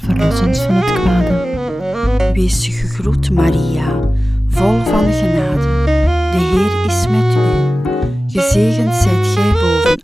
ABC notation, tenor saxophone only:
X:1
M:4/4
L:1/16
Q:"Swing" 1/4=120
K:G#dor
V:1 name="Tenor saxophone"
z G, A, ^B, C E G F E D C B, =B, D, F, A, | B, F, z12 z2 | z4 E2 =D2 ^D2 F,2 A,2 D2 | E2 F2 G2 E2 F6 z2 |
z2 C2 D2 E2 F2 G2 A2 B2 |]